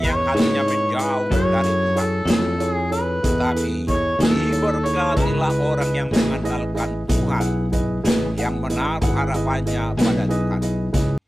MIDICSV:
0, 0, Header, 1, 6, 480
1, 0, Start_track
1, 0, Key_signature, 4, "minor"
1, 0, Tempo, 641711
1, 986, Time_signature, 12, 3, 24, 8
1, 8361, End_track
2, 0, Start_track
2, 0, Title_t, "Harmonica"
2, 0, Program_c, 0, 22
2, 44, Note_on_c, 0, 73, 96
2, 725, Note_off_c, 0, 73, 0
2, 778, Note_on_c, 0, 71, 78
2, 986, Note_off_c, 0, 71, 0
2, 1013, Note_on_c, 0, 73, 80
2, 1490, Note_on_c, 0, 69, 76
2, 1501, Note_off_c, 0, 73, 0
2, 1714, Note_off_c, 0, 69, 0
2, 1719, Note_on_c, 0, 69, 66
2, 2033, Note_off_c, 0, 69, 0
2, 2033, Note_on_c, 0, 68, 66
2, 2163, Note_off_c, 0, 68, 0
2, 2185, Note_on_c, 0, 71, 87
2, 2784, Note_off_c, 0, 71, 0
2, 2911, Note_on_c, 0, 73, 76
2, 3132, Note_off_c, 0, 73, 0
2, 3152, Note_on_c, 0, 69, 80
2, 3631, Note_on_c, 0, 73, 80
2, 3643, Note_off_c, 0, 69, 0
2, 3861, Note_off_c, 0, 73, 0
2, 3865, Note_on_c, 0, 71, 69
2, 4556, Note_off_c, 0, 71, 0
2, 8361, End_track
3, 0, Start_track
3, 0, Title_t, "Upright piano"
3, 0, Program_c, 1, 0
3, 12, Note_on_c, 1, 64, 45
3, 13, Note_on_c, 1, 68, 39
3, 18, Note_on_c, 1, 71, 39
3, 25, Note_on_c, 1, 75, 52
3, 198, Note_off_c, 1, 64, 0
3, 199, Note_off_c, 1, 68, 0
3, 201, Note_off_c, 1, 71, 0
3, 205, Note_off_c, 1, 75, 0
3, 250, Note_on_c, 1, 64, 44
3, 255, Note_on_c, 1, 71, 42
3, 257, Note_on_c, 1, 68, 45
3, 265, Note_on_c, 1, 75, 56
3, 438, Note_off_c, 1, 64, 0
3, 440, Note_off_c, 1, 71, 0
3, 441, Note_off_c, 1, 68, 0
3, 445, Note_off_c, 1, 75, 0
3, 490, Note_on_c, 1, 64, 40
3, 495, Note_on_c, 1, 68, 36
3, 503, Note_on_c, 1, 71, 38
3, 506, Note_on_c, 1, 75, 41
3, 678, Note_off_c, 1, 64, 0
3, 680, Note_off_c, 1, 68, 0
3, 684, Note_off_c, 1, 71, 0
3, 686, Note_off_c, 1, 75, 0
3, 739, Note_on_c, 1, 68, 41
3, 742, Note_on_c, 1, 64, 45
3, 747, Note_on_c, 1, 71, 41
3, 752, Note_on_c, 1, 75, 49
3, 923, Note_off_c, 1, 68, 0
3, 924, Note_off_c, 1, 64, 0
3, 927, Note_off_c, 1, 71, 0
3, 929, Note_off_c, 1, 75, 0
3, 977, Note_on_c, 1, 64, 54
3, 981, Note_on_c, 1, 68, 49
3, 994, Note_on_c, 1, 69, 51
3, 995, Note_on_c, 1, 73, 59
3, 1161, Note_off_c, 1, 64, 0
3, 1163, Note_off_c, 1, 68, 0
3, 1170, Note_off_c, 1, 69, 0
3, 1170, Note_off_c, 1, 73, 0
3, 1219, Note_on_c, 1, 64, 47
3, 1225, Note_on_c, 1, 68, 41
3, 1230, Note_on_c, 1, 69, 42
3, 1234, Note_on_c, 1, 76, 54
3, 1403, Note_off_c, 1, 64, 0
3, 1406, Note_off_c, 1, 68, 0
3, 1408, Note_off_c, 1, 69, 0
3, 1410, Note_off_c, 1, 76, 0
3, 1457, Note_on_c, 1, 64, 43
3, 1462, Note_on_c, 1, 68, 44
3, 1465, Note_on_c, 1, 69, 41
3, 1471, Note_on_c, 1, 73, 50
3, 1642, Note_off_c, 1, 64, 0
3, 1644, Note_off_c, 1, 68, 0
3, 1646, Note_off_c, 1, 69, 0
3, 1649, Note_off_c, 1, 73, 0
3, 1698, Note_on_c, 1, 64, 47
3, 1701, Note_on_c, 1, 68, 44
3, 1702, Note_on_c, 1, 69, 40
3, 1709, Note_on_c, 1, 73, 48
3, 1882, Note_off_c, 1, 64, 0
3, 1884, Note_off_c, 1, 68, 0
3, 1884, Note_off_c, 1, 69, 0
3, 1888, Note_off_c, 1, 73, 0
3, 1931, Note_on_c, 1, 64, 54
3, 1936, Note_on_c, 1, 68, 45
3, 1937, Note_on_c, 1, 69, 46
3, 1945, Note_on_c, 1, 73, 61
3, 2119, Note_off_c, 1, 64, 0
3, 2122, Note_off_c, 1, 68, 0
3, 2122, Note_off_c, 1, 69, 0
3, 2126, Note_off_c, 1, 73, 0
3, 2167, Note_on_c, 1, 64, 45
3, 2172, Note_on_c, 1, 68, 42
3, 2175, Note_on_c, 1, 69, 40
3, 2180, Note_on_c, 1, 73, 49
3, 2357, Note_off_c, 1, 64, 0
3, 2359, Note_off_c, 1, 68, 0
3, 2361, Note_off_c, 1, 69, 0
3, 2363, Note_off_c, 1, 73, 0
3, 2410, Note_on_c, 1, 64, 44
3, 2417, Note_on_c, 1, 68, 42
3, 2419, Note_on_c, 1, 69, 41
3, 2425, Note_on_c, 1, 75, 53
3, 2599, Note_off_c, 1, 64, 0
3, 2602, Note_off_c, 1, 68, 0
3, 2603, Note_off_c, 1, 69, 0
3, 2606, Note_off_c, 1, 75, 0
3, 2643, Note_on_c, 1, 64, 43
3, 2645, Note_on_c, 1, 68, 41
3, 2651, Note_on_c, 1, 69, 44
3, 2661, Note_on_c, 1, 71, 53
3, 2835, Note_off_c, 1, 64, 0
3, 2836, Note_off_c, 1, 68, 0
3, 2839, Note_off_c, 1, 69, 0
3, 2844, Note_off_c, 1, 71, 0
3, 2896, Note_on_c, 1, 64, 52
3, 2896, Note_on_c, 1, 68, 43
3, 2904, Note_on_c, 1, 69, 38
3, 2906, Note_on_c, 1, 75, 54
3, 3082, Note_off_c, 1, 64, 0
3, 3082, Note_off_c, 1, 68, 0
3, 3086, Note_off_c, 1, 69, 0
3, 3086, Note_off_c, 1, 75, 0
3, 3130, Note_on_c, 1, 64, 46
3, 3141, Note_on_c, 1, 68, 47
3, 3142, Note_on_c, 1, 71, 51
3, 3146, Note_on_c, 1, 69, 43
3, 3319, Note_off_c, 1, 64, 0
3, 3324, Note_off_c, 1, 68, 0
3, 3324, Note_off_c, 1, 71, 0
3, 3327, Note_off_c, 1, 69, 0
3, 3367, Note_on_c, 1, 64, 44
3, 3372, Note_on_c, 1, 68, 39
3, 3375, Note_on_c, 1, 69, 40
3, 3381, Note_on_c, 1, 73, 44
3, 3557, Note_off_c, 1, 64, 0
3, 3560, Note_off_c, 1, 68, 0
3, 3561, Note_off_c, 1, 69, 0
3, 3564, Note_off_c, 1, 73, 0
3, 3619, Note_on_c, 1, 64, 51
3, 3623, Note_on_c, 1, 68, 39
3, 3631, Note_on_c, 1, 69, 42
3, 3631, Note_on_c, 1, 73, 52
3, 3803, Note_off_c, 1, 64, 0
3, 3805, Note_off_c, 1, 68, 0
3, 3809, Note_off_c, 1, 69, 0
3, 3809, Note_off_c, 1, 73, 0
3, 3840, Note_on_c, 1, 64, 56
3, 3843, Note_on_c, 1, 68, 50
3, 3854, Note_on_c, 1, 71, 55
3, 3861, Note_on_c, 1, 75, 67
3, 4033, Note_off_c, 1, 64, 0
3, 4035, Note_off_c, 1, 68, 0
3, 4040, Note_off_c, 1, 71, 0
3, 4044, Note_off_c, 1, 75, 0
3, 4089, Note_on_c, 1, 64, 48
3, 4095, Note_on_c, 1, 68, 46
3, 4096, Note_on_c, 1, 71, 45
3, 4104, Note_on_c, 1, 75, 53
3, 4278, Note_off_c, 1, 64, 0
3, 4281, Note_off_c, 1, 68, 0
3, 4281, Note_off_c, 1, 71, 0
3, 4285, Note_off_c, 1, 75, 0
3, 4333, Note_on_c, 1, 64, 48
3, 4336, Note_on_c, 1, 68, 45
3, 4342, Note_on_c, 1, 71, 41
3, 4344, Note_on_c, 1, 75, 50
3, 4519, Note_off_c, 1, 64, 0
3, 4521, Note_off_c, 1, 68, 0
3, 4524, Note_off_c, 1, 71, 0
3, 4525, Note_off_c, 1, 75, 0
3, 4573, Note_on_c, 1, 64, 54
3, 4577, Note_on_c, 1, 68, 52
3, 4582, Note_on_c, 1, 71, 53
3, 4585, Note_on_c, 1, 75, 69
3, 4760, Note_off_c, 1, 64, 0
3, 4762, Note_off_c, 1, 68, 0
3, 4764, Note_off_c, 1, 71, 0
3, 4766, Note_off_c, 1, 75, 0
3, 4812, Note_on_c, 1, 64, 63
3, 4814, Note_on_c, 1, 68, 59
3, 4818, Note_on_c, 1, 71, 57
3, 4825, Note_on_c, 1, 75, 75
3, 4999, Note_off_c, 1, 64, 0
3, 5000, Note_off_c, 1, 68, 0
3, 5002, Note_off_c, 1, 71, 0
3, 5005, Note_off_c, 1, 75, 0
3, 5044, Note_on_c, 1, 68, 54
3, 5046, Note_on_c, 1, 64, 57
3, 5051, Note_on_c, 1, 71, 48
3, 5057, Note_on_c, 1, 75, 62
3, 5235, Note_off_c, 1, 68, 0
3, 5236, Note_off_c, 1, 64, 0
3, 5238, Note_off_c, 1, 71, 0
3, 5241, Note_off_c, 1, 75, 0
3, 5296, Note_on_c, 1, 64, 55
3, 5300, Note_on_c, 1, 68, 47
3, 5302, Note_on_c, 1, 71, 53
3, 5306, Note_on_c, 1, 75, 59
3, 5481, Note_off_c, 1, 64, 0
3, 5482, Note_off_c, 1, 68, 0
3, 5484, Note_off_c, 1, 71, 0
3, 5486, Note_off_c, 1, 75, 0
3, 5527, Note_on_c, 1, 64, 61
3, 5530, Note_on_c, 1, 68, 55
3, 5533, Note_on_c, 1, 71, 53
3, 5536, Note_on_c, 1, 78, 64
3, 5716, Note_off_c, 1, 64, 0
3, 5718, Note_off_c, 1, 68, 0
3, 5719, Note_off_c, 1, 71, 0
3, 5721, Note_off_c, 1, 78, 0
3, 5772, Note_on_c, 1, 64, 53
3, 5775, Note_on_c, 1, 68, 49
3, 5779, Note_on_c, 1, 71, 50
3, 5786, Note_on_c, 1, 75, 58
3, 5958, Note_off_c, 1, 64, 0
3, 5960, Note_off_c, 1, 68, 0
3, 5962, Note_off_c, 1, 71, 0
3, 5965, Note_off_c, 1, 75, 0
3, 6010, Note_on_c, 1, 64, 61
3, 6010, Note_on_c, 1, 68, 53
3, 6018, Note_on_c, 1, 71, 55
3, 6026, Note_on_c, 1, 75, 59
3, 6197, Note_off_c, 1, 64, 0
3, 6197, Note_off_c, 1, 68, 0
3, 6201, Note_off_c, 1, 71, 0
3, 6205, Note_off_c, 1, 75, 0
3, 6265, Note_on_c, 1, 64, 50
3, 6265, Note_on_c, 1, 68, 46
3, 6270, Note_on_c, 1, 71, 45
3, 6276, Note_on_c, 1, 78, 55
3, 6444, Note_off_c, 1, 64, 0
3, 6444, Note_off_c, 1, 68, 0
3, 6447, Note_off_c, 1, 71, 0
3, 6450, Note_off_c, 1, 78, 0
3, 6500, Note_on_c, 1, 64, 55
3, 6503, Note_on_c, 1, 68, 46
3, 6503, Note_on_c, 1, 71, 49
3, 6513, Note_on_c, 1, 75, 53
3, 6682, Note_off_c, 1, 64, 0
3, 6683, Note_off_c, 1, 71, 0
3, 6684, Note_off_c, 1, 68, 0
3, 6688, Note_off_c, 1, 75, 0
3, 6742, Note_on_c, 1, 64, 72
3, 6743, Note_on_c, 1, 68, 64
3, 6752, Note_on_c, 1, 71, 59
3, 6757, Note_on_c, 1, 78, 75
3, 6922, Note_off_c, 1, 64, 0
3, 6923, Note_off_c, 1, 68, 0
3, 6927, Note_off_c, 1, 71, 0
3, 6930, Note_off_c, 1, 78, 0
3, 6988, Note_on_c, 1, 64, 56
3, 6988, Note_on_c, 1, 68, 55
3, 6996, Note_on_c, 1, 71, 55
3, 7000, Note_on_c, 1, 75, 62
3, 7165, Note_off_c, 1, 68, 0
3, 7166, Note_off_c, 1, 64, 0
3, 7170, Note_off_c, 1, 71, 0
3, 7171, Note_off_c, 1, 75, 0
3, 7222, Note_on_c, 1, 64, 54
3, 7225, Note_on_c, 1, 68, 45
3, 7231, Note_on_c, 1, 71, 49
3, 7236, Note_on_c, 1, 75, 61
3, 7402, Note_off_c, 1, 64, 0
3, 7404, Note_off_c, 1, 68, 0
3, 7407, Note_off_c, 1, 71, 0
3, 7409, Note_off_c, 1, 75, 0
3, 7457, Note_on_c, 1, 64, 54
3, 7459, Note_on_c, 1, 68, 50
3, 7467, Note_on_c, 1, 71, 52
3, 7469, Note_on_c, 1, 75, 59
3, 7639, Note_off_c, 1, 64, 0
3, 7641, Note_off_c, 1, 68, 0
3, 7644, Note_off_c, 1, 71, 0
3, 7645, Note_off_c, 1, 75, 0
3, 7695, Note_on_c, 1, 68, 59
3, 7696, Note_on_c, 1, 64, 59
3, 7704, Note_on_c, 1, 71, 58
3, 7709, Note_on_c, 1, 75, 70
3, 7878, Note_off_c, 1, 68, 0
3, 7879, Note_off_c, 1, 64, 0
3, 7883, Note_off_c, 1, 71, 0
3, 7885, Note_off_c, 1, 75, 0
3, 7936, Note_on_c, 1, 64, 49
3, 7940, Note_on_c, 1, 68, 44
3, 7947, Note_on_c, 1, 71, 45
3, 7952, Note_on_c, 1, 75, 57
3, 8118, Note_off_c, 1, 64, 0
3, 8121, Note_off_c, 1, 68, 0
3, 8124, Note_off_c, 1, 71, 0
3, 8126, Note_off_c, 1, 75, 0
3, 8172, Note_on_c, 1, 64, 54
3, 8173, Note_on_c, 1, 68, 49
3, 8175, Note_on_c, 1, 71, 53
3, 8182, Note_on_c, 1, 75, 57
3, 8356, Note_off_c, 1, 64, 0
3, 8356, Note_off_c, 1, 68, 0
3, 8358, Note_off_c, 1, 71, 0
3, 8361, Note_off_c, 1, 75, 0
3, 8361, End_track
4, 0, Start_track
4, 0, Title_t, "Clean electric guitar"
4, 0, Program_c, 2, 27
4, 254, Note_on_c, 2, 68, 52
4, 260, Note_on_c, 2, 64, 53
4, 266, Note_on_c, 2, 59, 46
4, 269, Note_on_c, 2, 49, 48
4, 404, Note_off_c, 2, 68, 0
4, 406, Note_off_c, 2, 64, 0
4, 409, Note_off_c, 2, 59, 0
4, 411, Note_off_c, 2, 49, 0
4, 968, Note_on_c, 2, 54, 57
4, 973, Note_on_c, 2, 61, 63
4, 977, Note_on_c, 2, 64, 68
4, 979, Note_on_c, 2, 69, 70
4, 1121, Note_off_c, 2, 54, 0
4, 1123, Note_off_c, 2, 61, 0
4, 1125, Note_off_c, 2, 64, 0
4, 1127, Note_off_c, 2, 69, 0
4, 1684, Note_on_c, 2, 69, 63
4, 1693, Note_on_c, 2, 64, 56
4, 1698, Note_on_c, 2, 61, 50
4, 1700, Note_on_c, 2, 54, 54
4, 1839, Note_off_c, 2, 69, 0
4, 1844, Note_off_c, 2, 64, 0
4, 1846, Note_off_c, 2, 61, 0
4, 1847, Note_off_c, 2, 54, 0
4, 3140, Note_on_c, 2, 69, 63
4, 3147, Note_on_c, 2, 64, 57
4, 3149, Note_on_c, 2, 54, 50
4, 3151, Note_on_c, 2, 61, 49
4, 3287, Note_off_c, 2, 69, 0
4, 3291, Note_off_c, 2, 64, 0
4, 3292, Note_off_c, 2, 54, 0
4, 3293, Note_off_c, 2, 61, 0
4, 3860, Note_on_c, 2, 49, 65
4, 3865, Note_on_c, 2, 59, 65
4, 3875, Note_on_c, 2, 64, 66
4, 3880, Note_on_c, 2, 68, 72
4, 4007, Note_off_c, 2, 49, 0
4, 4010, Note_off_c, 2, 59, 0
4, 4015, Note_off_c, 2, 64, 0
4, 4017, Note_off_c, 2, 68, 0
4, 4585, Note_on_c, 2, 68, 73
4, 4590, Note_on_c, 2, 64, 67
4, 4597, Note_on_c, 2, 59, 61
4, 4599, Note_on_c, 2, 49, 57
4, 4729, Note_off_c, 2, 68, 0
4, 4732, Note_off_c, 2, 64, 0
4, 4735, Note_off_c, 2, 59, 0
4, 4737, Note_off_c, 2, 49, 0
4, 6025, Note_on_c, 2, 68, 63
4, 6032, Note_on_c, 2, 64, 64
4, 6033, Note_on_c, 2, 59, 61
4, 6039, Note_on_c, 2, 49, 55
4, 6169, Note_off_c, 2, 68, 0
4, 6172, Note_off_c, 2, 64, 0
4, 6173, Note_off_c, 2, 59, 0
4, 6176, Note_off_c, 2, 49, 0
4, 7463, Note_on_c, 2, 68, 72
4, 7467, Note_on_c, 2, 64, 62
4, 7475, Note_on_c, 2, 59, 56
4, 7482, Note_on_c, 2, 49, 59
4, 7606, Note_off_c, 2, 68, 0
4, 7609, Note_off_c, 2, 64, 0
4, 7613, Note_off_c, 2, 59, 0
4, 7616, Note_off_c, 2, 49, 0
4, 8361, End_track
5, 0, Start_track
5, 0, Title_t, "Fingered electric bass"
5, 0, Program_c, 3, 33
5, 0, Note_on_c, 3, 40, 72
5, 242, Note_off_c, 3, 40, 0
5, 260, Note_on_c, 3, 44, 68
5, 962, Note_off_c, 3, 44, 0
5, 982, Note_on_c, 3, 42, 79
5, 1683, Note_off_c, 3, 42, 0
5, 1686, Note_on_c, 3, 41, 83
5, 2395, Note_off_c, 3, 41, 0
5, 2423, Note_on_c, 3, 40, 74
5, 3123, Note_off_c, 3, 40, 0
5, 3132, Note_on_c, 3, 39, 73
5, 3838, Note_off_c, 3, 39, 0
5, 3865, Note_on_c, 3, 37, 73
5, 4564, Note_off_c, 3, 37, 0
5, 4570, Note_on_c, 3, 33, 78
5, 5276, Note_off_c, 3, 33, 0
5, 5303, Note_on_c, 3, 35, 72
5, 6002, Note_off_c, 3, 35, 0
5, 6017, Note_on_c, 3, 33, 77
5, 6718, Note_off_c, 3, 33, 0
5, 6747, Note_on_c, 3, 32, 80
5, 7443, Note_off_c, 3, 32, 0
5, 7460, Note_on_c, 3, 35, 83
5, 8159, Note_off_c, 3, 35, 0
5, 8182, Note_on_c, 3, 37, 78
5, 8361, Note_off_c, 3, 37, 0
5, 8361, End_track
6, 0, Start_track
6, 0, Title_t, "Drums"
6, 27, Note_on_c, 9, 36, 57
6, 27, Note_on_c, 9, 42, 48
6, 102, Note_off_c, 9, 36, 0
6, 102, Note_off_c, 9, 42, 0
6, 275, Note_on_c, 9, 42, 73
6, 294, Note_on_c, 9, 38, 96
6, 350, Note_off_c, 9, 42, 0
6, 369, Note_off_c, 9, 38, 0
6, 509, Note_on_c, 9, 42, 53
6, 584, Note_off_c, 9, 42, 0
6, 741, Note_on_c, 9, 42, 56
6, 816, Note_off_c, 9, 42, 0
6, 984, Note_on_c, 9, 36, 99
6, 984, Note_on_c, 9, 42, 67
6, 1059, Note_off_c, 9, 36, 0
6, 1059, Note_off_c, 9, 42, 0
6, 1224, Note_on_c, 9, 42, 54
6, 1299, Note_off_c, 9, 42, 0
6, 1471, Note_on_c, 9, 42, 60
6, 1546, Note_off_c, 9, 42, 0
6, 1701, Note_on_c, 9, 42, 78
6, 1721, Note_on_c, 9, 38, 101
6, 1776, Note_off_c, 9, 42, 0
6, 1796, Note_off_c, 9, 38, 0
6, 1946, Note_on_c, 9, 42, 52
6, 2021, Note_off_c, 9, 42, 0
6, 2186, Note_on_c, 9, 42, 46
6, 2261, Note_off_c, 9, 42, 0
6, 2424, Note_on_c, 9, 36, 79
6, 2424, Note_on_c, 9, 42, 80
6, 2499, Note_off_c, 9, 36, 0
6, 2499, Note_off_c, 9, 42, 0
6, 2667, Note_on_c, 9, 42, 58
6, 2742, Note_off_c, 9, 42, 0
6, 2902, Note_on_c, 9, 42, 49
6, 2905, Note_on_c, 9, 36, 62
6, 2977, Note_off_c, 9, 42, 0
6, 2980, Note_off_c, 9, 36, 0
6, 3143, Note_on_c, 9, 42, 73
6, 3163, Note_on_c, 9, 38, 99
6, 3218, Note_off_c, 9, 42, 0
6, 3238, Note_off_c, 9, 38, 0
6, 3384, Note_on_c, 9, 42, 54
6, 3459, Note_off_c, 9, 42, 0
6, 3633, Note_on_c, 9, 42, 54
6, 3708, Note_off_c, 9, 42, 0
6, 3864, Note_on_c, 9, 42, 59
6, 3867, Note_on_c, 9, 36, 88
6, 3939, Note_off_c, 9, 42, 0
6, 3942, Note_off_c, 9, 36, 0
6, 4112, Note_on_c, 9, 42, 46
6, 4186, Note_off_c, 9, 42, 0
6, 4348, Note_on_c, 9, 42, 56
6, 4423, Note_off_c, 9, 42, 0
6, 4589, Note_on_c, 9, 42, 79
6, 4608, Note_on_c, 9, 38, 97
6, 4664, Note_off_c, 9, 42, 0
6, 4683, Note_off_c, 9, 38, 0
6, 4826, Note_on_c, 9, 42, 52
6, 4901, Note_off_c, 9, 42, 0
6, 5066, Note_on_c, 9, 42, 52
6, 5141, Note_off_c, 9, 42, 0
6, 5307, Note_on_c, 9, 36, 78
6, 5307, Note_on_c, 9, 42, 84
6, 5381, Note_off_c, 9, 36, 0
6, 5382, Note_off_c, 9, 42, 0
6, 5541, Note_on_c, 9, 42, 55
6, 5616, Note_off_c, 9, 42, 0
6, 5780, Note_on_c, 9, 42, 57
6, 5783, Note_on_c, 9, 36, 63
6, 5855, Note_off_c, 9, 42, 0
6, 5858, Note_off_c, 9, 36, 0
6, 6021, Note_on_c, 9, 42, 77
6, 6040, Note_on_c, 9, 38, 104
6, 6096, Note_off_c, 9, 42, 0
6, 6115, Note_off_c, 9, 38, 0
6, 6265, Note_on_c, 9, 42, 52
6, 6340, Note_off_c, 9, 42, 0
6, 6507, Note_on_c, 9, 42, 56
6, 6582, Note_off_c, 9, 42, 0
6, 6744, Note_on_c, 9, 42, 71
6, 6746, Note_on_c, 9, 36, 89
6, 6819, Note_off_c, 9, 42, 0
6, 6821, Note_off_c, 9, 36, 0
6, 6988, Note_on_c, 9, 42, 51
6, 7063, Note_off_c, 9, 42, 0
6, 7231, Note_on_c, 9, 42, 56
6, 7306, Note_off_c, 9, 42, 0
6, 7470, Note_on_c, 9, 42, 70
6, 7490, Note_on_c, 9, 38, 89
6, 7545, Note_off_c, 9, 42, 0
6, 7565, Note_off_c, 9, 38, 0
6, 7708, Note_on_c, 9, 42, 45
6, 7783, Note_off_c, 9, 42, 0
6, 7944, Note_on_c, 9, 42, 47
6, 8019, Note_off_c, 9, 42, 0
6, 8182, Note_on_c, 9, 42, 76
6, 8184, Note_on_c, 9, 36, 81
6, 8201, Note_on_c, 9, 38, 32
6, 8257, Note_off_c, 9, 42, 0
6, 8259, Note_off_c, 9, 36, 0
6, 8276, Note_off_c, 9, 38, 0
6, 8361, End_track
0, 0, End_of_file